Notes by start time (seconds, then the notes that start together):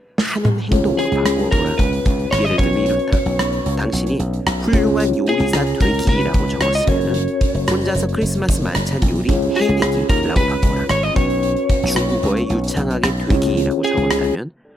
0.18 snare
0.45 mid tom
0.71 C#2 C#4 F4 G#4 C#5, kick, closed hi-hat
0.85 closed hi-hat
0.99 G#4, closed hi-hat
1.12 C#2, closed hi-hat
1.25 C#2, cross-stick, closed hi-hat
1.39 closed hi-hat
1.51 D#2 A#4, kick, closed hi-hat
1.66 closed hi-hat
1.78 C#2 B4, kick, closed hi-hat
1.93 closed hi-hat
2.05 C#2, kick, closed hi-hat
2.19 closed hi-hat
2.31 G#1 C#5, cross-stick, closed hi-hat
2.45 D#5, closed hi-hat
2.58 B1 C#4 F#4 B4 C#5, kick, closed hi-hat
2.73 closed hi-hat
2.86 closed hi-hat
2.99 closed hi-hat
3.12 kick, closed hi-hat
3.26 B1, closed hi-hat
3.39 B1, cross-stick, closed hi-hat
3.52 closed hi-hat
3.66 C#2, closed hi-hat
3.80 closed hi-hat
3.92 B1, closed hi-hat
4.07 closed hi-hat
4.19 B1, closed hi-hat
4.33 closed hi-hat
4.46 B1, cross-stick, closed hi-hat
4.60 closed hi-hat
4.72 C#2 C#4 F4 G#4 C#5, kick, closed hi-hat
4.87 closed hi-hat
5.00 closed hi-hat
5.13 closed hi-hat
5.27 G#4, closed hi-hat
5.40 C#2, closed hi-hat
5.53 C#2, cross-stick, closed hi-hat
5.67 closed hi-hat
5.80 C#2 A#4, kick, closed hi-hat
5.94 closed hi-hat
6.07 C#2 B4, kick, closed hi-hat
6.21 closed hi-hat
6.34 C#2, kick, closed hi-hat
6.48 closed hi-hat
6.60 C#2 C#5, cross-stick, closed hi-hat
6.74 D#5, closed hi-hat
6.87 F#1 C#4 F#4 A#4 C#5, kick, closed hi-hat
7.01 closed hi-hat
7.14 closed hi-hat
7.28 closed hi-hat
7.41 kick, closed hi-hat
7.54 F#1, closed hi-hat
7.68 F#1, cross-stick, closed hi-hat
7.81 closed hi-hat
7.95 F#1, closed hi-hat
8.09 closed hi-hat
8.21 F#1, closed hi-hat
8.35 closed hi-hat
8.48 F#1, kick, closed hi-hat
8.62 closed hi-hat
8.75 F#1, cross-stick, closed hi-hat
8.89 closed hi-hat
9.02 B1, kick, closed hi-hat
9.16 closed hi-hat
9.28 C#2 C#4 F4 G#4 C#5, kick, closed hi-hat
9.42 closed hi-hat
9.55 G#4, closed hi-hat
9.68 C#2, closed hi-hat
9.82 C#2, cross-stick, closed hi-hat
9.96 closed hi-hat
10.09 D#2 A#4, kick, closed hi-hat
10.23 closed hi-hat
10.36 C#2 B4, kick, closed hi-hat
10.49 closed hi-hat
10.62 C#2, kick, closed hi-hat
10.76 closed hi-hat
10.89 G#1 C#5, cross-stick, closed hi-hat
11.03 D#5, closed hi-hat
11.15 B1 C#4 F#4 B4 C#5, kick, closed hi-hat
11.30 closed hi-hat
11.43 closed hi-hat
11.56 closed hi-hat
11.69 kick, closed hi-hat
11.83 B1, closed hi-hat
11.96 B1, cross-stick, closed hi-hat
12.10 closed hi-hat
12.23 C#2, closed hi-hat
12.37 closed hi-hat
12.50 B1, closed hi-hat
12.64 closed hi-hat
12.77 B1, closed hi-hat
12.91 closed hi-hat
13.03 B1, cross-stick, closed hi-hat
13.17 closed hi-hat
13.29 C#2 C#4 F4 G#4 C#5, kick, closed hi-hat
13.44 closed hi-hat
13.57 closed hi-hat
13.71 closed hi-hat
13.84 G#4, closed hi-hat
13.97 C#2, closed hi-hat
14.11 C#2, cross-stick, closed hi-hat
14.24 closed hi-hat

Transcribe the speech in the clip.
하는 행동으로 바꾸어 보라. 예를 들면 이렇다. 당신이 훌륭한 요리사 되기라고 적었으면은 혼자서 크리스마스 만찬 요리 해내기라고 바꿔라. 중국어에 유창하게 되기라고 적었다면